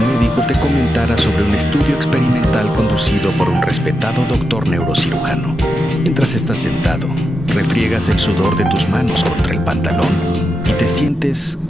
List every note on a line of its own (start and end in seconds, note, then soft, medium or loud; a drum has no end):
0.00 0.41 A#2 medium
0.00 0.22 D3 medium
0.00 0.52 F3 medium
0.00 0.53 A#3 medium
0.00 0.85 A#3 medium
0.00 0.22 D4 medium
0.00 0.51 D4 medium
0.00 0.54 D4 medium
0.00 0.34 F4 medium
0.00 0.51 F4 medium
0.00 0.54 F4 medium
0.00 0.55 F4 medium
0.00 0.34 A#4 medium
0.00 0.51 A#4 medium
0.00 0.35 C5 medium
0.00 0.37 D5 loud
0.00 0.51 D5 medium
0.22 0.55 D4 medium
0.22 kick medium
0.37 0.54 F5 medium
0.37 snare soft
0.53 1.67 D#2 loud
0.53 1.15 D#3 medium
0.53 1.17 D#3 medium
0.53 1.17 A#3 medium
0.53 3.04 D#4 medium
0.53 1.17 D#4 medium
0.53 0.97 G4 medium
0.53 3.04 G4 medium
0.53 1.18 G4 medium
0.53 0.98 A#4 medium
0.53 3.04 A#4 medium
0.53 3.04 D#5 medium
0.53 0.98 D#5 medium
0.53 1.76 G5 medium
0.53 kick loud
0.53 ride bell medium
0.85 1.48 A#3 medium
1.16 1.48 D#3 medium
1.16 2.76 D#3 medium
1.16 1.49 A#3 medium
1.16 1.50 D#4 medium
1.16 1.61 G4 medium
1.16 1.61 A#4 medium
1.16 1.61 D#5 medium
1.16 snare loud
1.16 ride bell medium
1.20 1.48 G4 medium
1.49 2.44 A#3 medium
1.49 2.13 A#3 soft
1.49 2.12 D#4 medium
1.49 2.10 G4 medium
1.49 2.42 D#5 medium
1.76 2.75 D#4 medium
1.76 2.24 G4 medium
1.76 2.24 A#4 medium
1.76 2.40 F5 medium
1.80 2.94 D#3 medium
1.80 2.24 D#5 medium
1.80 kick loud
1.80 snare medium
2.11 2.43 A#3 medium
2.11 2.43 D#4 medium
2.11 2.43 G4 medium
2.11 3.08 G4 medium
2.11 high tom medium
2.29 high tom medium
2.42 3.06 D#3 medium
2.42 3.06 A#3 medium
2.42 3.07 A#3 medium
2.42 3.07 D#4 medium
2.42 2.87 G4 medium
2.42 3.07 G4 medium
2.42 2.87 A#4 medium
2.42 2.75 C5 medium
2.42 2.87 D#5 loud
2.42 kick medium
2.42 mid tom medium
2.75 3.07 D#4 medium
2.75 3.07 C5 medium
2.75 floor tom medium
2.90 floor tom medium
3.06 3.36 C3 medium
3.06 3.38 C3 medium
3.06 3.35 C3 medium
3.06 3.39 D#3 medium
3.06 3.37 D#3 medium
3.06 3.37 G3 medium
3.06 3.39 A#3 medium
3.06 3.39 C4 medium
3.06 3.36 G4 medium
3.06 kick medium
3.06 crash medium
3.37 4.23 C3 medium
3.37 3.67 C3 medium
3.37 3.68 D#3 medium
3.37 3.71 C4 soft
3.37 3.70 G4 soft
3.37 3.54 A#5 medium
3.37 closed hi-hat medium
3.41 3.71 A#3 soft
3.51 3.54 F#5 medium
3.55 4.78 G5 medium
3.69 3.98 C3 medium
3.69 3.98 D#3 medium
3.69 4.02 D#3 medium
3.69 4.03 A#3 medium
3.69 4.01 C4 medium
3.69 4.00 G4 medium
3.69 snare loud
3.69 closed hi-hat medium
4.01 4.31 C3 medium
4.01 4.32 D#3 medium
4.01 4.32 G3 medium
4.01 4.98 A#3 soft
4.01 4.99 C4 soft
4.01 4.97 G4 medium
4.01 closed hi-hat medium
4.34 4.62 C3 medium
4.34 5.47 C3 medium
4.34 4.62 D#3 medium
4.34 kick loud
4.34 closed hi-hat medium
4.65 4.94 C3 medium
4.65 4.94 D#3 medium
4.65 closed hi-hat medium
4.80 5.11 F5 medium
4.96 5.26 C3 medium
4.96 5.27 D#3 medium
4.96 5.29 D#3 medium
4.96 5.27 G3 medium
4.96 5.30 A#3 medium
4.96 5.29 C4 medium
4.96 snare loud
4.96 closed hi-hat medium
5.01 5.28 G4 medium
5.13 5.59 F5 medium
5.27 5.57 C3 medium
5.27 5.57 D#3 medium
5.27 5.61 C4 soft
5.27 5.60 G4 soft
5.27 closed hi-hat medium
5.32 5.61 A#3 soft
5.59 5.88 C3 loud
5.59 5.90 C3 medium
5.59 5.92 C3 medium
5.59 5.90 D#3 medium
5.59 5.93 D#3 medium
5.59 5.91 G3 medium
5.59 5.92 A#3 medium
5.59 5.91 C4 medium
5.59 5.90 G4 medium
5.59 5.92 A#4 medium
5.59 kick loud
5.59 closed hi-hat medium
5.63 5.89 G4 medium
5.76 snare soft
5.89 6.75 C3 medium
5.89 6.20 C3 medium
5.89 6.20 D#3 medium
5.89 6.22 C4 soft
5.89 6.23 G4 soft
5.89 closed hi-hat medium
5.93 6.21 A#3 soft
6.21 6.52 C3 medium
6.21 6.54 D#3 medium
6.21 6.52 D#3 medium
6.21 6.54 A#3 medium
6.21 6.53 C4 medium
6.21 6.51 G4 medium
6.21 snare loud
6.21 closed hi-hat medium
6.53 6.84 C3 medium
6.53 6.84 D#3 medium
6.53 6.85 G3 medium
6.53 7.49 A#3 soft
6.53 7.50 C4 soft
6.53 7.49 G4 medium
6.53 closed hi-hat medium
6.85 7.71 C3 medium
6.85 7.14 C3 medium
6.85 7.15 D#3 medium
6.85 kick loud
6.85 closed hi-hat medium
7.17 7.46 C3 medium
7.17 7.46 D#3 medium
7.17 closed hi-hat medium
7.48 7.79 C3 medium
7.48 7.81 D#3 medium
7.48 7.80 D#3 medium
7.48 7.80 G3 medium
7.48 7.82 A#3 medium
7.48 7.82 C4 medium
7.48 snare loud
7.48 closed hi-hat medium
7.52 7.81 G4 medium
7.80 8.10 F2 medium
7.80 8.37 F2 medium
7.80 8.11 C3 medium
7.80 8.11 F3 loud
7.80 8.14 C4 soft
7.80 8.13 F4 medium
7.80 closed hi-hat medium
7.84 8.13 F3 soft
7.84 8.13 A3 soft
8.10 8.42 F2 medium
8.10 8.45 F2 medium
8.10 8.43 C3 loud
8.10 8.45 C3 medium
8.10 8.43 F3 medium
8.10 8.45 F3 medium
8.10 10.63 C4 medium
8.10 10.63 F4 medium
8.10 8.56 A4 loud
8.10 10.63 A4 medium
8.10 8.56 C5 medium
8.10 10.63 C5 medium
8.10 8.56 F5 loud
8.10 kick loud
8.10 closed hi-hat medium
8.14 8.45 A3 medium
8.14 8.44 C4 loud
8.14 8.43 F4 medium
8.43 9.30 F2 medium
8.43 8.73 F2 medium
8.43 8.73 C3 medium
8.43 8.74 F3 soft
8.43 8.75 A3 soft
8.43 8.76 C4 soft
8.43 8.76 F4 medium
8.43 8.60 C6 loud
8.43 closed hi-hat medium
8.60 8.64 F#5 medium
8.66 9.86 G5 loud
8.73 9.05 F2 medium
8.73 9.05 C3 medium
8.73 9.07 F3 medium
8.73 9.08 A3 medium
8.73 9.08 C4 medium
8.73 9.19 A4 medium
8.73 9.19 C5 medium
8.73 9.19 F5 medium
8.73 snare loud
8.73 closed hi-hat medium
8.78 9.07 F4 medium
9.08 9.38 F2 medium
9.08 9.39 C3 medium
9.08 9.39 F3 loud
9.08 10.02 A3 soft
9.08 10.05 C4 medium
9.08 10.03 F4 medium
9.08 closed hi-hat medium
9.12 10.01 F3 soft
9.39 10.53 F2 loud
9.39 9.69 F2 medium
9.39 9.69 C3 medium
9.39 9.83 A4 medium
9.39 9.84 C5 medium
9.39 9.84 F5 loud
9.39 kick loud
9.39 closed hi-hat medium
9.71 10.00 F2 medium
9.71 10.00 C3 medium
9.71 closed hi-hat medium
9.90 10.19 F5 medium
10.01 10.33 F2 medium
10.01 10.33 C3 medium
10.01 10.34 F3 medium
10.01 10.33 F3 loud
10.01 10.35 A3 medium
10.01 10.46 A4 medium
10.01 10.46 C5 medium
10.01 10.46 F5 medium
10.01 snare loud
10.01 closed hi-hat medium
10.05 10.35 C4 medium
10.05 10.33 F4 medium
10.22 10.66 F5 medium
10.34 10.63 F2 medium
10.34 10.63 C3 medium
10.34 10.66 F3 soft
10.34 10.66 A3 soft
10.34 10.66 C4 medium
10.34 10.66 F4 medium
10.34 closed hi-hat medium
10.64 10.95 F2 loud
10.64 10.97 F2 medium
10.64 10.95 F2 loud
10.64 10.95 C3 medium
10.64 10.98 C3 medium
10.64 10.96 F3 medium
10.64 10.97 F3 medium
10.64 10.96 A3 medium
10.64 10.95 C4 medium
10.64 11.08 F4 medium
10.64 10.94 F4 medium
10.64 11.08 A4 medium
10.64 11.08 C5 medium
10.64 11.08 F5 medium
10.64 kick loud
10.64 closed hi-hat medium
10.69 10.98 C5 medium
10.95 11.08 F2 medium
10.95 11.08 C3 medium
10.95 11.08 F3 soft
10.95 11.08 A3 medium
10.95 11.08 C4 soft
10.95 11.08 F4 soft
10.95 closed hi-hat medium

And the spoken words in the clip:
médico te comentara sobre un estudio experimental conducido por un respetado doctor neurocirujano. Mientras estás sentado, refriegas el sudor de tus manos contra el pantalón y te sientes,